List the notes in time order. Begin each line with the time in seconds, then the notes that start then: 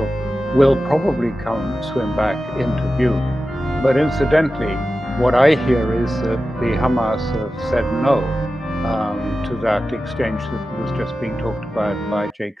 Already playing: G#1 G#2 C5
0.18 G3
0.43 A#1 A#2 F3
0.94 G#1 G#2
1.19 G1 G2
1.44 C2 C3 F3 C4 D#5
1.69 D#3 D#4
1.94 A#1 A#2 D3
2.19 D#3
2.45 C2 C3 F3 D4
2.97 G3 C4
3.22 D#3
3.46 F1 F2 D3 F4 F5
3.98 G1 G2 D#4
4.49 G#1 G#2 F3 D4 F5
4.75 G3
5.00 A#1 A#2 G#3 C4
5.26 F3
5.52 B1 B2 G3 B3 D5
5.78 F3
6.03 D3 C4 C5
6.28 D#3
6.53 G1 G2 F3 D4 B4
7.05 F1 F2 D3 B3
7.56 D#1 D#2 D#3 C4 C5
7.82 D#4
8.07 G1 G2
8.33 D4
8.59 F1 F2 F3 C4 D5
9.11 G1 G2 D#3 D#5
9.37 D3
9.63 A#1 A#2 A#3 D4 D5
9.71 D#5
9.80 D5
9.88 D2 D3 D#5
9.96 D5
10.04 D#5
10.13 G#3 D5
10.20 D#5
10.29 D5
10.42 G3
10.68 C2 C3 F3 C5
11.20 A#1 A#2 D#3
11.46 F3
11.72 D#2 D#3 G3 D#4 A#4
11.98 G#3
12.24 D2 D3 A#3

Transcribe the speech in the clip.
of will probably come swim back into view. But incidentally, what I hear is that the Hamas have said no um, to that exchange that was just being talked about by Jake